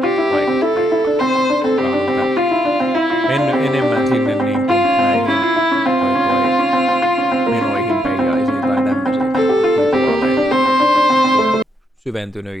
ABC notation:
X:1
M:4/4
L:1/16
Q:1/4=103
K:F
V:1 name="Viola"
G4 A4 c3 A G4 | F4 E3 F G6 z2 | F4 E4 F8- | F12 z4 |
A4 G4 c8 |]
V:2 name="Felt piano"
F E D C E F E D C C D C C D C C | F E D C E F E D C C D C C D C C | F _D C B, D F E D C C D C C D C C | F _D C B, D F E D C C D C C D C C |
C G F D C B, C D C C D D C C A, A, |]